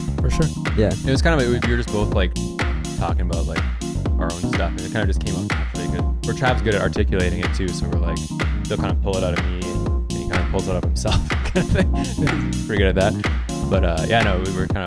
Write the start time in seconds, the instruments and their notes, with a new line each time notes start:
0.08 fingered electric bass C#2
0.17 tine electric piano D#3 F#3 A#3 C#4 F4, kick
0.32 tine electric piano D#3 F#3 A#3 C#4 F4, muted fingered electric bass stroke
0.42 fingered electric bass D#2, open hi-hat
0.55 tine electric piano D#3 F#3 A#3 C#4 D#4, muted fingered electric bass stroke
0.66 fingered electric bass D#2, kick, clap
0.80 fingered electric bass G#2
0.91 muted fingered electric bass stroke, open hi-hat
1.04 fingered electric bass D#2
1.15 kick
1.29 fingered electric bass A#1
1.38 tine electric piano F3 G#3 A#3 C#4 F4, open hi-hat
1.53 fingered electric bass D#2
1.63 fingered electric bass A#1, kick, clap
1.86 tine electric piano F3 G#3 A#3 C#4 F4, muted fingered electric bass stroke, open hi-hat
2.01 fingered electric bass G#1
2.11 tine electric piano F3 G#3 A#3 C#4 F4, kick
2.26 muted fingered electric bass stroke
2.35 fingered electric bass A#1, tine electric piano F3 G#3 A#3 C#4 F4, open hi-hat
2.50 muted fingered electric bass stroke
2.59 fingered electric bass A#1, tine electric piano F3 G#3 A#3 C#4 F4, kick, clap
2.74 fingered electric bass D#2
2.84 tine electric piano D#3 F#3 A#3 C#4 F4, muted fingered electric bass stroke, open hi-hat
2.98 fingered electric bass B1
3.09 kick
3.23 fingered electric bass B1
3.32 tine electric piano D#3 F#3 A#3 C#4 F4, kick, open hi-hat
3.47 fingered electric bass D#2
3.57 fingered electric bass B1, kick, clap
3.80 tine electric piano D#3 F#3 A#3 C#4 F4, muted fingered electric bass stroke, open hi-hat
3.95 fingered electric bass F#1
4.05 tine electric piano D#3 F#3 A#3 C#4 F4, kick
4.19 tine electric piano D#3 F#3 A#3 C#4 F4
4.30 open hi-hat
4.42 fingered electric bass B2, tine electric piano D#3 F#3 A#3 C#4 D#4
4.54 fingered electric bass F#2, kick, clap
4.78 open hi-hat
5.02 muted fingered electric bass stroke, kick
5.16 fingered electric bass D#2
5.26 tine electric piano D#3 F#3 A#3 C#4 F4, open hi-hat
5.40 fingered electric bass G#2
5.51 fingered electric bass D#2, kick, clap
5.74 tine electric piano D#3 F#3 A#3 C#4 F4, muted fingered electric bass stroke, open hi-hat
5.89 fingered electric bass C#2
5.98 tine electric piano D#3 F#3 A#3 C#4 F4, kick
6.13 muted fingered electric bass stroke
6.22 fingered electric bass D#2, tine electric piano D#3 F#3 A#3 C#4 F4, open hi-hat
6.37 muted fingered electric bass stroke
6.46 fingered electric bass D#2, tine electric piano D#3 F#3 A#3 C#4 F4, kick, clap
6.61 fingered electric bass G#2
6.71 tine electric piano D#3 F#3 A#3 C#4 F4, muted fingered electric bass stroke, open hi-hat
6.85 fingered electric bass D#2
6.96 kick
7.09 fingered electric bass D#2
7.19 tine electric piano D#3 F#3 A#3 C#4 F4, kick, open hi-hat
7.34 fingered electric bass G#2
7.44 fingered electric bass D#2, kick, clap
7.67 tine electric piano D#3 F#3 A#3 C#4 F4, muted fingered electric bass stroke, open hi-hat
7.82 fingered electric bass C#2
7.92 tine electric piano D#3 F#3 A#3 C#4 F4, kick
8.05 tine electric piano D#3 F#3 A#3 C#4 F4, muted fingered electric bass stroke
8.16 fingered electric bass D#2, open hi-hat
8.30 tine electric piano D#3 F#3 A#3 C#4 D#4, muted fingered electric bass stroke
8.41 fingered electric bass D#2, kick, clap
8.54 fingered electric bass G#2
8.65 muted fingered electric bass stroke, open hi-hat
8.78 fingered electric bass D#2
8.89 muted fingered electric bass stroke, kick
9.02 fingered electric bass A#1
9.13 tine electric piano F3 G#3 A#3 C#4 F4, open hi-hat
9.27 fingered electric bass D#2
9.37 fingered electric bass A#1, kick, clap
9.61 tine electric piano F3 G#3 A#3 C#4 F4, muted fingered electric bass stroke, open hi-hat
9.75 fingered electric bass G#1
9.85 tine electric piano F3 G#3 A#3 C#4 F4, kick
9.99 muted fingered electric bass stroke
10.09 fingered electric bass A#1, tine electric piano F3 G#3 A#3 C#4 F4, open hi-hat
10.23 muted fingered electric bass stroke
10.33 fingered electric bass A#1, tine electric piano F3 G#3 A#3 C#4 F4, kick, clap
10.47 fingered electric bass D#2
10.58 tine electric piano D#3 F#3 A#3 C#4 F4, muted fingered electric bass stroke, open hi-hat
10.71 fingered electric bass B1
10.83 kick
10.96 fingered electric bass B1
11.06 tine electric piano D#3 F#3 A#3 C#4 F4, kick, open hi-hat
11.20 fingered electric bass D#2
11.31 fingered electric bass B1, kick, clap
11.54 tine electric piano D#3 F#3 A#3 C#4 F4, muted fingered electric bass stroke, open hi-hat
11.69 fingered electric bass F#1
11.79 fingered electric bass B1, tine electric piano D#3 F#3 A#3 C#4 F4, kick
11.92 tine electric piano D#3 F#3 A#3 C#4 F4
12.04 open hi-hat
12.17 fingered electric bass F#2, tine electric piano D#3 F#3 A#3 C#4 D#4
12.28 fingered electric bass B1, clap
12.53 open hi-hat
12.77 muted fingered electric bass stroke, kick
12.90 fingered electric bass D#2
13.00 tine electric piano D#3 F#3 A#3 C#4 F4, open hi-hat
13.14 fingered electric bass G#2
13.25 fingered electric bass D#2, kick, clap
13.48 tine electric piano D#3 F#3 A#3 C#4 F4, muted fingered electric bass stroke, open hi-hat
13.62 fingered electric bass C#2
13.73 tine electric piano D#3 F#3 A#3 C#4 F4, kick
13.87 muted fingered electric bass stroke
13.97 fingered electric bass D#2, tine electric piano D#3 F#3 A#3 C#4 F4, open hi-hat
14.11 muted fingered electric bass stroke
14.21 fingered electric bass D#2, tine electric piano D#3 F#3 A#3 C#4 F4, kick, clap
14.35 fingered electric bass G#2
14.45 tine electric piano D#3 F#3 A#3 C#4 F4, muted fingered electric bass stroke, open hi-hat
14.59 fingered electric bass D#2
14.70 kick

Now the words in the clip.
for sure. Yeah. It was kind of we were just both like talking about like our own stuff, and it kind of just came out naturally because or Trav's good at articulating it too. So we're like he'll kind of pull it out of me, and he kind of pulls it out of himself, kind of thing. Yeah. He's pretty good at that. But uh, yeah, no, we were kind